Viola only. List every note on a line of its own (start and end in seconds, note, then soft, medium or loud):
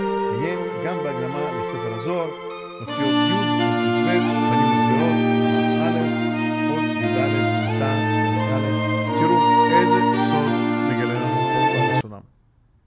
0.00 0.48 G3 medium
0.47 2.67 F3 medium
2.89 3.56 D4 medium
3.59 4.95 D4 medium
4.98 6.30 D#4 medium
6.33 7.00 D#4 medium
7.02 7.68 D#4 medium
7.70 8.37 D#4 medium
8.38 9.07 D#4 medium
9.09 10.45 D4 medium
10.47 11.13 D4 medium
11.14 11.34 D#4 medium
11.32 11.51 F4 medium
11.49 11.69 D#4 medium
11.68 11.86 F4 medium
11.86 12.01 D#4 medium